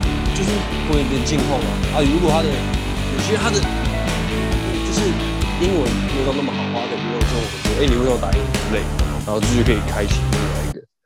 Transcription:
<<
  \new Staff \with { instrumentName = "Electric slide guitar" } { \time 4/4 \key d \major \tempo 4 = 134 r1 | r1 | \tuplet 3/2 { fis''4 e''8 b'8 a'8 fis'8 } e'2 | r1 |
r1 | r1 | }
  \new Staff \with { instrumentName = "Steel-string acoustic guitar" } { \time 4/4 \key d \major <d d' fis' a'>8 <d' fis' a'>8 <d d' fis' a'>8 <d' fis' a'>4 <d' fis' a'>8 <d d' fis' a'>8 <g b d' a'>8~ | <g b d' a'>8 <b d' a'>8 <g b d' a'>8 <b d' a'>4 <b d' a'>8 <g b d' a'>4 | <a, a cis' e' a'>8 <cis' e' a'>8 <a cis' e' a'>8 <cis' e' a'>4 <cis' e' a'>8 <a cis' e' a'>4 | <g b d' a'>8 <b d' a'>8 <g b d' a'>8 <b d' a'>4 <b d' a'>8 <g b d' a'>4 |
r1 | r1 | }
  \new Staff \with { instrumentName = "Overdriven electric guitar" } { \clef bass \time 4/4 \key d \major <d, a, d>8 <d, a, d>8 <d, a, d>8 <d, a, d>8 <d, a, d>8 <d, a, d>8 <d, a, d>8 <g, d g>8 | <g, d g>8 <g, d g>8 <g, d g>8 <g, d g>8 <g, d g>8 <g, d g>8 <g, d g>8 <g, d g>8 | <a, e a>8 <a, e a>8 <a, e a>8 <a, e a>8 <a, e a>8 <a, e a>8 <a, e a>8 <a, e a>8 | <g, d g>8 <g, d g>8 <g, d g>8 <g, d g>8 <g, d g>8 <g, d g>8 <g, d g>8 <g, d g>8 |
d,8 r8 aes,8 d,4 c8 d,4 | d,8 r8 aes,8 d,4 c8 d,4 | }
  \new Staff \with { instrumentName = "Fingered electric bass" } { \clef bass \time 4/4 \key d \major d,,8 d,,8 a,,8 d,,8 d,,8 d,,8 fis,,8 g,,8 | g,,8 g,,8 g,,8 g,,8 g,,8 g,,8 g,8 d,8 | a,,8 a,,8 e,,8 a,,8 a,,8 a,,8 a,,4 | g,,8 g,,8 g,,8 g,,8 r2 |
d,,8 r8 aes,,8 d,,4 c,8 d,,4 | d,,8 r8 aes,,8 d,,4 c,8 d,,4 | }
  \new DrumStaff \with { instrumentName = "Drums" } \drummode { \time 4/4 <hho bd>8 <hho bd>8 <hho sn>8 hho8 <hho bd>8 hho8 <hho sn>8 hho8 | <hho bd>8 <hho bd>8 <hho sn>8 hho8 <hho bd>8 hho8 <hho sn>8 hho8 | <hho bd>8 <hho bd>8 <hho sn>8 hho8 <hho bd>8 hho8 <hho sn>8 hho8 | <hho bd>8 <hho bd>8 <hho sn>8 hho8 r4 r4 |
<cymc bd>8 hho8 <hho sn>8 <hho bd>8 hho8 <hho bd>8 <hho sn>8 hho8 | <hho bd>8 hho8 <hho sn>8 <hho bd>8 hho8 <hho bd sn>8 <hho sn>8 hho8 | }
>>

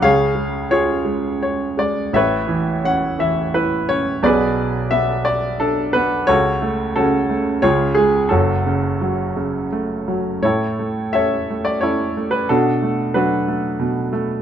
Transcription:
<<
  \new Staff \with { instrumentName = "Grand piano" } { \time 3/4 \key fis \minor \tempo 4 = 88 << { eis''4 cis''4 cis''8 d''8 | e''4 fis''8 e''8 b'8 cis''8 | d''4 e''8 d''8 a'8 b'8 | cis''4 a'4 cis''8 gis'8 |
a'2 r4 | \key a \major cis''4 e''8. d''16 cis''8. b'16 | a'4 b'4. r8 | } \\ { <gis' cis''>4 gis'4. r8 | <b' cis''>4. r4. | <gis' b'>4. r4. | <fis' a'>4 <cis' fis'>4 <eis' gis'>4 |
<cis' fis'>2 r4 | <e' a'>4 <a' cis''>4 <e' a'>4 | <d' fis'>4 <d' fis'>4. r8 | } >> }
  \new Staff \with { instrumentName = "Grand piano" } { \clef bass \time 3/4 \key fis \minor <cis, cis>8 gis8 eis'8 gis4 gis8 | <a,, a,>8 e8 cis'8 e8 e'8 cis'8 | <b,, b,>4 b4 d'8 b8 | <cis, cis>8 a8 cis8 a8 <cis, cis>8 gis8 |
<fis,, fis,>8 cis8 fis8 cis8 a8 fis8 | \key a \major a,8 a8 cis'8 a8 cis'8 a8 | b,8 a8 fis8 a8 b,8 a8 | }
>>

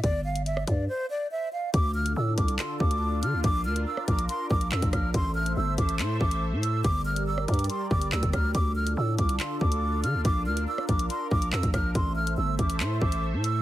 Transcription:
<<
  \new Staff \with { instrumentName = "Flute" } { \time 4/4 \key d \minor \tempo 4 = 141 d''8 f''8 e''8 d''8 c''8 d''8 e''8 f''8 | d'''8 f'''8 e'''8 d'''8 c'''8 d'''4 f'''8 | d'''8 f'''8 e'''8 d'''8 c'''8 d'''8 e'''8 f'''8 | c'''8 f'''8 e'''8 d'''8 c'''8 d'''4 e'''8 |
d'''8 f'''8 e'''8 d'''8 c'''8 d'''8 e'''8 f'''8 | d'''8 f'''8 e'''8 d'''8 c'''8 d'''4 f'''8 | d'''8 f'''8 e'''8 d'''8 c'''8 d'''8 e'''8 f'''8 | c'''8 f'''8 e'''8 d'''8 c'''8 d'''4 e'''8 | }
  \new Staff \with { instrumentName = "Analog synth pad" } { \time 4/4 \key d \minor << { r1 | <d' f'>1~ | <d' f'>1 | <a' c''>1 |
<g' bes'>1 | <d' f'>1~ | <d' f'>1 | <a' c''>1 | } \\ { r1 | <d a'>1 | bes'1 | <a e''>1 |
<g d''>1 | <d a'>1 | bes'1 | <a e''>1 | } >> }
  \new Staff \with { instrumentName = "808-style bass" } { \clef bass \time 4/4 \key d \minor g,,4. g,8 r2 | d,4 a,8 c,8 r8 d,4 d16 d,16 | bes,,8 d,8 r8 bes,,8 r8 bes,,8 f,16 bes,,16 bes,,8 | a,,4 g,,8 a,,8 a,8 a,,8. a,8. |
g,,4. g,8 r8 g,,8 d,16 g,,16 d,8 | d,4 a,8 c,8 r8 d,4 d16 d,16 | bes,,8 d,8 r8 bes,,8 r8 bes,,8 f,16 bes,,16 bes,,8 | a,,4 g,,8 a,,8 a,8 a,,8. a,8. | }
  \new DrumStaff \with { instrumentName = "Drums" } \drummode { \time 4/4 <hh bd>8. hh16 hh16 ss16 <hh bd>8 r4 r4 | <hh bd>8. hh16 r8 <hh bd>16 hh16 <hc hh>8 bd16 hh16 r8 hh8 | <hh bd>8. hh16 r16 ss16 <hh bd>16 hh16 hh8 bd16 hh16 hc16 <hh bd>16 <hh bd ss>8 | <hh bd>8. hh16 r8 <hh bd>16 hh16 <hc hh>8 bd16 hh16 r8 hh8 |
<hh bd>8. hh16 r16 ss16 <hh bd>32 hh32 hh32 hh32 hh8 bd16 hh16 hc16 <hh bd>16 <hh bd ss>8 | <hh bd>8. hh16 r8 <hh bd>16 hh16 <hc hh>8 bd16 hh16 r8 hh8 | <hh bd>8. hh16 r16 ss16 <hh bd>16 hh16 hh8 bd16 hh16 hc16 <hh bd>16 <hh bd ss>8 | <hh bd>8. hh16 r8 <hh bd>16 hh16 <hc hh>8 bd16 hh16 r8 hh8 | }
>>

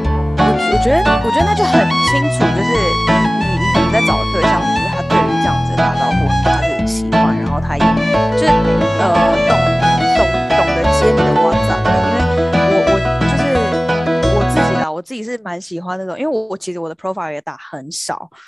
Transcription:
<<
  \new Staff \with { instrumentName = "Fiddle" } { \time 4/4 \key a \major \tempo 4 = 178 r4 gis''8 f''8 fis''8 gis''8 a''8 bes''8 | gis''8 fis''8 a''8 cis'''8 b''8 e''8 gis''8 b''8 | cis'''4 b''8 gis''8 a''8 b''8 cis'''8 d'''8 | cis'''4 b''8 gis''8 a''8 cis''8 e''8 gis''8~ |
gis''4 r8 gis''8 g''8 gis''8 gis''8 e''8 | r2. r8 d''8 | cis''8 b'8 b'8 b'8 cis''4 cis''8 d''8 | e''4 gis''8 fis''8 e''4 e''8 d''8 |
cis''8 b'4 b'8 cis''4 cis''4 | b'4 d''4 e''4 e''8 d''8 | cis''8 b'4 b'8 cis''4 cis''4 | }
  \new Staff \with { instrumentName = "Resonator guitar played with a steel bar" } { \time 4/4 \key a \major r1 | r1 | r1 | r1 |
r1 | r2. r8 d''8 | cis''8 b'8 b'8 b'8 cis''4 cis''8 d''8 | e''4 gis''8 fis''8 e''4 e''8 d''8 |
cis''8 b'4 b'8 cis''4 cis''4 | b'4 d''4 e''4 e''8 d''8 | cis''8 b'4 b'8 cis''4 cis''4 | }
  \new Staff \with { instrumentName = "Mandolin" } { \time 4/4 \key a \major r4 <a fis' d'' fis''>16 r4. r16 <a fis' d'' fis''>16 r8. | r4 <b e' b' gis''>16 r4. r16 <b e' b' gis''>16 r8. | r4 <a e' cis'' a''>16 r4. r16 <a e' cis'' a''>16 r8. | r4 <a e' cis'' a''>16 r4. r16 <a e' cis'' a''>16 r8. |
r4 <b e' b' gis''>16 r4. r16 <b e' b' gis''>16 r8. | r4 <a e' cis'' a''>16 r4. r16 <a e' cis'' a''>16 r8. | r4 <a e' cis'' a''>16 r4. r16 <a e' cis'' a''>16 r8. | r4 <b e' b' gis''>16 r4. r16 <b e' b' gis''>16 r8. |
r4 <a fis' d'' fis''>16 r4. r16 <a fis' d'' fis''>16 r8. | r4 <b e' b' gis''>16 r4. r16 <b e' b' gis''>16 r8. | r4 <b e' b' gis''>16 r4. r16 <b e' b' gis''>16 r8. | }
  \new Staff \with { instrumentName = "Five-string banjo" } { \time 4/4 \key a \major r4 <a d' fis'>8 r4. <a d' fis'>8 r8 | r4 <b e'>8 r4. <b e'>8 r8 | r4 <a cis' e'>8 r4. <a cis' e'>8 r8 | r4 <a cis' e'>8 r4. <a cis' e'>8 r8 |
r4 <b e'>8 r4. <b e'>8 r8 | r4 <a cis' e'>8 r4. <a cis' e'>8 r8 | a4 a'8 cis'8 e'8 a8 cis'8 e'8 | b8 e'8 b8 e'8 e'8 b8 e'8 b8 |
a8 fis'8 a8 a'8 a8 fis'8 a8 d'8 | b8 e'8 b8 e'8 e'8 b8 e'8 b8 | b8 e'8 b8 e'8 e'8 b8 e'8 b8 | }
  \new Staff \with { instrumentName = "Steel-string acoustic guitar" } { \time 4/4 \key a \major << { r4 <d a d' fis'>8 <d' fis'>8 r2 | r4 <e gis b e'>8 <b e'>8 r4 <e gis b e'>4 | r4 <e a cis' e'>8 <cis' e'>8 r4 <e a cis' e'>4 | r4 <e a cis' e'>8 <cis' e'>8 r4 <e a cis' e'>8 <cis' e'>8 |
r4 <e gis b e'>4 r2 | r4 <e a cis' e'>8 <cis' e'>8 r4 <e a cis' e'>8 <cis' e'>8 | r4 <e a cis' e'>4 r4 <e a cis' e'>8 <cis' e'>8 | r4 <e gis b e'>8 <b e'>8 r2 |
r4 <d a d' fis'>8 <d' fis'>8 r2 | r4 <e gis b e'>8 <b e'>8 r4 <e gis b e'>8 <b e'>8 | r4 <e gis b e'>4 r4 <e gis b e'>4 | } \\ { d2 gis,4 fis,4 | e,2 b,2 | a,2 e,2 | a,2 e,2 |
e,2 fis,4 gis,4 | a,2 e,2 | a,2 e,2 | e,2 b,4 cis4 |
d2 gis,4 fis,4 | e,2 b,2 | e,2 b,2 | } >> }
  \new Staff \with { instrumentName = "Upright bass" } { \clef bass \time 4/4 \key a \major d,2 a,,2 | e,2 b,,2 | a,,2 e,,2 | a,,2 e,,2 |
e,,2 b,,2 | a,,2 e,,2 | a,,4 a,,4 gis,,4 fis,,4 | e,,2 b,,4 cis,4 |
d,2 a,,2 | e,2 b,,2 | e,2 b,,2 | }
>>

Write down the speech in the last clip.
我觉我觉得，我觉得那就很清楚，就是你你你可能在找的对象，就是他对于这样子的打招呼，他是喜欢，然后他也 就是可以接呃懂懂懂得接你的 WhatsApp 的，因为 我我就是 我自己啦，我自己是蛮喜欢那种，因为我我其实我的 profile 也打很少，